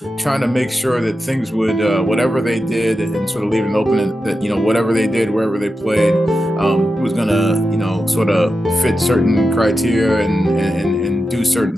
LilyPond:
\new Staff \with { instrumentName = "Nylon-string guitar" } { \time 2/4 \key a \minor \tempo 4 = 85 << { a'4 r4 | e'2 | b'8 a'8 g'4 | e'2 |
c''8 a'8 g'4 | \key f \lydian e'2 | a'8 f'8 e'4 | a'8 g'8 f'4 | } \\ { a,16 a16 c'16 a16 e16 a16 c'16 a16 | a,16 e16 c'16 a16 c'16 e16 a16 e16 | c16 a16 c'16 a16 c'16 a16 c'16 a16 | c16 g16 c'16 g16 c'16 g16 c'16 g16 |
e16 g16 c'16 g16 c'16 g16 c'16 g16 | a,16 e16 c'16 a16 c'16 e16 a16 e16 | f,16 c16 c'16 a16 c'16 c16 a16 c16 | e,16 e16 c'16 g16 f,16 c16 c'16 a16 | } >> }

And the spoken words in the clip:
trying to make sure that things would uh, whatever they did, and sort of leaving open that you know whatever they did, wherever they played, um, was to you know sort of fit certain criteria and and and do certain